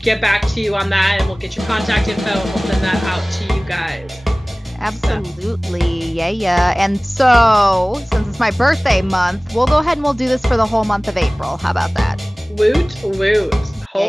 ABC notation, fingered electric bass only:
X:1
M:4/4
L:1/8
Q:"Swing" 1/4=156
K:Bbmix
V:1 name="Fingered electric bass" clef=bass
B,,,2 D,,2 F,,2 B,,,2 | E,,2 C,,2 B,,, D,, C,, E,, | F,,2 D,,2 C,,2 E,, A,,, | B,,,2 D,,2 F,,2 C,, B,,, |
C,,2 E,,2 G,,,2 B,,, A,,, | B,,,2 D,,2 F,,2 E,, G,,, | F,,,2 A,,,2 C,,2 F,,, A,,, | B,,,2 D,,2 F,,2 G,,2 |
E,,2 C,,2 B,,,2 D,, A,,, |]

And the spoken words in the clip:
get back to you on that and we'll get your contact info and we'll send that out to you guys. Absolutely. Yeah, yeah. And so, since it's my birthday month, we'll go ahead and we'll do this for the whole month of April. How about that? Woot, woot. Whole